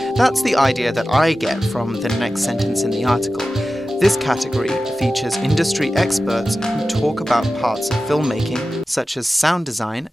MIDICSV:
0, 0, Header, 1, 5, 480
1, 0, Start_track
1, 0, Tempo, 322928
1, 2169, Time_signature, 12, 3, 24, 8
1, 13132, End_track
2, 0, Start_track
2, 0, Title_t, "Kalimba"
2, 0, Program_c, 0, 108
2, 0, Note_on_c, 0, 79, 62
2, 237, Note_on_c, 0, 67, 74
2, 721, Note_off_c, 0, 79, 0
2, 722, Note_off_c, 0, 67, 0
2, 723, Note_on_c, 0, 72, 64
2, 962, Note_on_c, 0, 71, 64
2, 963, Note_on_c, 0, 52, 78
2, 1205, Note_off_c, 0, 72, 0
2, 1441, Note_on_c, 0, 69, 62
2, 1446, Note_off_c, 0, 52, 0
2, 1682, Note_on_c, 0, 59, 78
2, 1685, Note_off_c, 0, 71, 0
2, 1685, Note_on_c, 0, 64, 63
2, 2166, Note_off_c, 0, 59, 0
2, 2166, Note_off_c, 0, 69, 0
2, 2407, Note_on_c, 0, 55, 83
2, 2408, Note_off_c, 0, 64, 0
2, 2887, Note_on_c, 0, 72, 65
2, 2889, Note_off_c, 0, 55, 0
2, 3125, Note_on_c, 0, 62, 74
2, 3129, Note_on_c, 0, 67, 66
2, 3608, Note_off_c, 0, 62, 0
2, 3609, Note_off_c, 0, 72, 0
2, 3617, Note_on_c, 0, 77, 68
2, 3839, Note_off_c, 0, 67, 0
2, 3856, Note_on_c, 0, 62, 85
2, 3856, Note_on_c, 0, 67, 71
2, 4334, Note_off_c, 0, 62, 0
2, 4334, Note_off_c, 0, 77, 0
2, 4336, Note_on_c, 0, 69, 68
2, 4574, Note_off_c, 0, 67, 0
2, 4574, Note_on_c, 0, 74, 64
2, 4577, Note_on_c, 0, 62, 72
2, 5054, Note_off_c, 0, 62, 0
2, 5054, Note_off_c, 0, 69, 0
2, 5055, Note_on_c, 0, 72, 68
2, 5293, Note_off_c, 0, 74, 0
2, 5295, Note_on_c, 0, 60, 80
2, 5533, Note_off_c, 0, 72, 0
2, 5773, Note_off_c, 0, 60, 0
2, 5774, Note_on_c, 0, 77, 63
2, 6014, Note_on_c, 0, 67, 76
2, 6016, Note_on_c, 0, 72, 71
2, 6493, Note_off_c, 0, 67, 0
2, 6493, Note_off_c, 0, 77, 0
2, 6495, Note_on_c, 0, 83, 67
2, 6709, Note_off_c, 0, 72, 0
2, 6727, Note_on_c, 0, 72, 69
2, 6730, Note_on_c, 0, 67, 87
2, 7206, Note_on_c, 0, 74, 65
2, 7211, Note_off_c, 0, 67, 0
2, 7213, Note_off_c, 0, 83, 0
2, 7449, Note_off_c, 0, 72, 0
2, 7450, Note_on_c, 0, 67, 77
2, 7450, Note_on_c, 0, 79, 65
2, 7917, Note_on_c, 0, 77, 71
2, 7929, Note_off_c, 0, 74, 0
2, 7930, Note_off_c, 0, 67, 0
2, 8162, Note_on_c, 0, 55, 85
2, 8171, Note_off_c, 0, 79, 0
2, 8404, Note_off_c, 0, 77, 0
2, 8636, Note_on_c, 0, 72, 69
2, 8646, Note_off_c, 0, 55, 0
2, 8878, Note_on_c, 0, 62, 77
2, 8878, Note_on_c, 0, 67, 68
2, 9362, Note_off_c, 0, 72, 0
2, 9363, Note_off_c, 0, 62, 0
2, 9366, Note_on_c, 0, 77, 70
2, 9598, Note_on_c, 0, 69, 73
2, 9600, Note_on_c, 0, 57, 79
2, 9603, Note_off_c, 0, 67, 0
2, 9847, Note_off_c, 0, 77, 0
2, 10084, Note_off_c, 0, 57, 0
2, 10084, Note_on_c, 0, 71, 60
2, 10323, Note_off_c, 0, 69, 0
2, 10323, Note_on_c, 0, 76, 65
2, 10324, Note_on_c, 0, 64, 72
2, 10805, Note_off_c, 0, 71, 0
2, 10805, Note_on_c, 0, 74, 65
2, 10806, Note_off_c, 0, 64, 0
2, 11036, Note_on_c, 0, 60, 86
2, 11045, Note_off_c, 0, 76, 0
2, 11285, Note_off_c, 0, 74, 0
2, 11513, Note_on_c, 0, 77, 65
2, 11521, Note_off_c, 0, 60, 0
2, 11757, Note_on_c, 0, 72, 63
2, 11758, Note_on_c, 0, 67, 76
2, 12238, Note_off_c, 0, 77, 0
2, 12241, Note_off_c, 0, 67, 0
2, 12244, Note_on_c, 0, 83, 69
2, 12480, Note_off_c, 0, 72, 0
2, 12480, Note_on_c, 0, 52, 85
2, 12482, Note_on_c, 0, 64, 71
2, 12724, Note_off_c, 0, 83, 0
2, 12958, Note_on_c, 0, 65, 59
2, 12961, Note_off_c, 0, 52, 0
2, 13132, Note_off_c, 0, 64, 0
2, 13132, Note_off_c, 0, 65, 0
2, 13132, End_track
3, 0, Start_track
3, 0, Title_t, "Marimba"
3, 0, Program_c, 1, 12
3, 0, Note_on_c, 1, 67, 77
3, 0, Note_on_c, 1, 72, 58
3, 0, Note_on_c, 1, 76, 67
3, 233, Note_on_c, 1, 79, 65
3, 240, Note_off_c, 1, 76, 0
3, 475, Note_on_c, 1, 60, 74
3, 480, Note_off_c, 1, 67, 0
3, 485, Note_off_c, 1, 72, 0
3, 716, Note_on_c, 1, 71, 61
3, 721, Note_off_c, 1, 60, 0
3, 960, Note_off_c, 1, 79, 0
3, 1187, Note_off_c, 1, 71, 0
3, 1205, Note_on_c, 1, 71, 62
3, 1206, Note_on_c, 1, 52, 73
3, 1448, Note_on_c, 1, 67, 62
3, 1687, Note_off_c, 1, 52, 0
3, 1688, Note_on_c, 1, 64, 65
3, 1927, Note_off_c, 1, 71, 0
3, 1929, Note_on_c, 1, 65, 59
3, 2168, Note_on_c, 1, 55, 80
3, 2169, Note_off_c, 1, 64, 0
3, 2169, Note_off_c, 1, 67, 0
3, 2406, Note_on_c, 1, 69, 66
3, 2409, Note_off_c, 1, 65, 0
3, 2645, Note_on_c, 1, 67, 62
3, 2649, Note_off_c, 1, 55, 0
3, 2884, Note_on_c, 1, 62, 77
3, 3128, Note_off_c, 1, 69, 0
3, 3130, Note_on_c, 1, 76, 73
3, 3367, Note_off_c, 1, 62, 0
3, 3368, Note_off_c, 1, 67, 0
3, 3368, Note_on_c, 1, 55, 73
3, 3613, Note_on_c, 1, 74, 69
3, 3850, Note_off_c, 1, 55, 0
3, 3851, Note_off_c, 1, 76, 0
3, 4088, Note_on_c, 1, 76, 63
3, 4090, Note_on_c, 1, 67, 82
3, 4331, Note_on_c, 1, 71, 70
3, 4333, Note_off_c, 1, 74, 0
3, 4554, Note_off_c, 1, 67, 0
3, 4572, Note_on_c, 1, 67, 75
3, 4810, Note_off_c, 1, 76, 0
3, 5052, Note_off_c, 1, 67, 0
3, 5052, Note_off_c, 1, 71, 0
3, 5053, Note_on_c, 1, 60, 80
3, 5290, Note_on_c, 1, 74, 67
3, 5533, Note_off_c, 1, 60, 0
3, 5540, Note_on_c, 1, 72, 61
3, 5783, Note_on_c, 1, 67, 78
3, 6011, Note_off_c, 1, 74, 0
3, 6022, Note_on_c, 1, 81, 69
3, 6256, Note_off_c, 1, 72, 0
3, 6258, Note_off_c, 1, 67, 0
3, 6260, Note_on_c, 1, 60, 76
3, 6499, Note_on_c, 1, 79, 65
3, 6736, Note_off_c, 1, 60, 0
3, 6737, Note_off_c, 1, 81, 0
3, 6979, Note_on_c, 1, 81, 72
3, 6980, Note_on_c, 1, 72, 85
3, 7207, Note_on_c, 1, 76, 71
3, 7215, Note_off_c, 1, 79, 0
3, 7418, Note_off_c, 1, 72, 0
3, 7436, Note_on_c, 1, 72, 69
3, 7695, Note_off_c, 1, 81, 0
3, 7913, Note_on_c, 1, 55, 86
3, 7923, Note_off_c, 1, 72, 0
3, 7929, Note_off_c, 1, 76, 0
3, 8158, Note_on_c, 1, 69, 72
3, 8399, Note_on_c, 1, 67, 61
3, 8402, Note_off_c, 1, 55, 0
3, 8645, Note_on_c, 1, 62, 75
3, 8884, Note_off_c, 1, 69, 0
3, 8884, Note_on_c, 1, 76, 72
3, 9124, Note_off_c, 1, 67, 0
3, 9125, Note_on_c, 1, 55, 80
3, 9128, Note_off_c, 1, 62, 0
3, 9353, Note_off_c, 1, 76, 0
3, 9367, Note_off_c, 1, 55, 0
3, 9371, Note_on_c, 1, 76, 66
3, 9844, Note_on_c, 1, 57, 75
3, 9848, Note_on_c, 1, 77, 69
3, 10086, Note_on_c, 1, 72, 74
3, 10089, Note_off_c, 1, 76, 0
3, 10326, Note_off_c, 1, 57, 0
3, 10334, Note_on_c, 1, 69, 76
3, 10567, Note_off_c, 1, 77, 0
3, 10807, Note_off_c, 1, 72, 0
3, 10808, Note_on_c, 1, 60, 84
3, 10810, Note_off_c, 1, 69, 0
3, 11064, Note_on_c, 1, 74, 67
3, 11287, Note_off_c, 1, 60, 0
3, 11301, Note_on_c, 1, 72, 63
3, 11530, Note_on_c, 1, 67, 78
3, 11772, Note_on_c, 1, 81, 70
3, 11774, Note_off_c, 1, 74, 0
3, 12007, Note_off_c, 1, 67, 0
3, 12009, Note_on_c, 1, 60, 83
3, 12012, Note_off_c, 1, 72, 0
3, 12245, Note_on_c, 1, 71, 62
3, 12247, Note_off_c, 1, 60, 0
3, 12487, Note_off_c, 1, 81, 0
3, 12727, Note_on_c, 1, 52, 80
3, 12729, Note_on_c, 1, 72, 68
3, 12963, Note_off_c, 1, 71, 0
3, 12974, Note_on_c, 1, 67, 73
3, 13132, Note_off_c, 1, 52, 0
3, 13132, Note_off_c, 1, 67, 0
3, 13132, Note_off_c, 1, 72, 0
3, 13132, End_track
4, 0, Start_track
4, 0, Title_t, "Shekere"
4, 0, Note_on_c, 9, 82, 47
4, 142, Note_off_c, 9, 82, 0
4, 234, Note_on_c, 9, 82, 69
4, 383, Note_off_c, 9, 82, 0
4, 715, Note_on_c, 9, 82, 54
4, 864, Note_off_c, 9, 82, 0
4, 962, Note_on_c, 9, 82, 65
4, 1110, Note_off_c, 9, 82, 0
4, 1442, Note_on_c, 9, 82, 59
4, 1591, Note_off_c, 9, 82, 0
4, 1676, Note_on_c, 9, 82, 67
4, 1824, Note_off_c, 9, 82, 0
4, 2172, Note_on_c, 9, 82, 68
4, 2321, Note_off_c, 9, 82, 0
4, 2409, Note_on_c, 9, 82, 82
4, 2557, Note_off_c, 9, 82, 0
4, 2884, Note_on_c, 9, 82, 61
4, 3033, Note_off_c, 9, 82, 0
4, 3138, Note_on_c, 9, 82, 75
4, 3287, Note_off_c, 9, 82, 0
4, 3620, Note_on_c, 9, 82, 60
4, 3768, Note_off_c, 9, 82, 0
4, 3849, Note_on_c, 9, 82, 73
4, 3997, Note_off_c, 9, 82, 0
4, 4339, Note_on_c, 9, 82, 58
4, 4488, Note_off_c, 9, 82, 0
4, 4575, Note_on_c, 9, 82, 77
4, 4724, Note_off_c, 9, 82, 0
4, 5041, Note_on_c, 9, 82, 56
4, 5189, Note_off_c, 9, 82, 0
4, 5282, Note_on_c, 9, 82, 70
4, 5431, Note_off_c, 9, 82, 0
4, 5766, Note_on_c, 9, 82, 56
4, 5915, Note_off_c, 9, 82, 0
4, 6006, Note_on_c, 9, 82, 75
4, 6155, Note_off_c, 9, 82, 0
4, 6499, Note_on_c, 9, 82, 65
4, 6647, Note_off_c, 9, 82, 0
4, 6735, Note_on_c, 9, 82, 71
4, 6884, Note_off_c, 9, 82, 0
4, 7216, Note_on_c, 9, 82, 64
4, 7364, Note_off_c, 9, 82, 0
4, 7459, Note_on_c, 9, 82, 82
4, 7608, Note_off_c, 9, 82, 0
4, 7931, Note_on_c, 9, 82, 75
4, 8080, Note_off_c, 9, 82, 0
4, 8174, Note_on_c, 9, 82, 88
4, 8323, Note_off_c, 9, 82, 0
4, 8646, Note_on_c, 9, 82, 65
4, 8795, Note_off_c, 9, 82, 0
4, 8878, Note_on_c, 9, 82, 78
4, 9026, Note_off_c, 9, 82, 0
4, 9362, Note_on_c, 9, 82, 71
4, 9511, Note_off_c, 9, 82, 0
4, 9606, Note_on_c, 9, 82, 86
4, 9754, Note_off_c, 9, 82, 0
4, 10087, Note_on_c, 9, 82, 65
4, 10236, Note_off_c, 9, 82, 0
4, 10327, Note_on_c, 9, 82, 84
4, 10476, Note_off_c, 9, 82, 0
4, 10813, Note_on_c, 9, 82, 65
4, 10962, Note_off_c, 9, 82, 0
4, 11052, Note_on_c, 9, 82, 80
4, 11200, Note_off_c, 9, 82, 0
4, 11533, Note_on_c, 9, 82, 64
4, 11681, Note_off_c, 9, 82, 0
4, 11770, Note_on_c, 9, 82, 83
4, 11919, Note_off_c, 9, 82, 0
4, 12242, Note_on_c, 9, 82, 60
4, 12390, Note_off_c, 9, 82, 0
4, 12472, Note_on_c, 9, 82, 74
4, 12621, Note_off_c, 9, 82, 0
4, 12961, Note_on_c, 9, 82, 59
4, 13110, Note_off_c, 9, 82, 0
4, 13132, End_track
5, 0, Start_track
5, 0, Title_t, "Drums"
5, 2164, Note_on_c, 9, 39, 48
5, 2313, Note_off_c, 9, 39, 0
5, 3126, Note_on_c, 9, 39, 59
5, 3275, Note_off_c, 9, 39, 0
5, 3611, Note_on_c, 9, 39, 19
5, 3760, Note_off_c, 9, 39, 0
5, 3854, Note_on_c, 9, 39, 19
5, 4003, Note_off_c, 9, 39, 0
5, 5058, Note_on_c, 9, 39, 62
5, 5207, Note_off_c, 9, 39, 0
5, 6018, Note_on_c, 9, 39, 68
5, 6167, Note_off_c, 9, 39, 0
5, 6511, Note_on_c, 9, 39, 21
5, 6659, Note_off_c, 9, 39, 0
5, 6744, Note_on_c, 9, 39, 21
5, 6893, Note_off_c, 9, 39, 0
5, 6969, Note_on_c, 9, 39, 60
5, 7118, Note_off_c, 9, 39, 0
5, 7923, Note_on_c, 9, 39, 56
5, 8071, Note_off_c, 9, 39, 0
5, 8884, Note_on_c, 9, 39, 56
5, 9032, Note_off_c, 9, 39, 0
5, 9366, Note_on_c, 9, 39, 19
5, 9515, Note_off_c, 9, 39, 0
5, 9606, Note_on_c, 9, 39, 19
5, 9755, Note_off_c, 9, 39, 0
5, 9858, Note_on_c, 9, 39, 65
5, 10006, Note_off_c, 9, 39, 0
5, 10814, Note_on_c, 9, 39, 55
5, 10963, Note_off_c, 9, 39, 0
5, 11047, Note_on_c, 9, 39, 20
5, 11196, Note_off_c, 9, 39, 0
5, 11288, Note_on_c, 9, 39, 20
5, 11437, Note_off_c, 9, 39, 0
5, 11767, Note_on_c, 9, 39, 62
5, 11916, Note_off_c, 9, 39, 0
5, 12003, Note_on_c, 9, 39, 21
5, 12151, Note_off_c, 9, 39, 0
5, 12250, Note_on_c, 9, 39, 20
5, 12398, Note_off_c, 9, 39, 0
5, 12727, Note_on_c, 9, 39, 59
5, 12875, Note_off_c, 9, 39, 0
5, 12956, Note_on_c, 9, 39, 22
5, 13105, Note_off_c, 9, 39, 0
5, 13132, End_track
0, 0, End_of_file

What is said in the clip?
That's the idea that I get from the next sentence in the article. This category features industry experts who talk about parts of filmmaking, such as sound design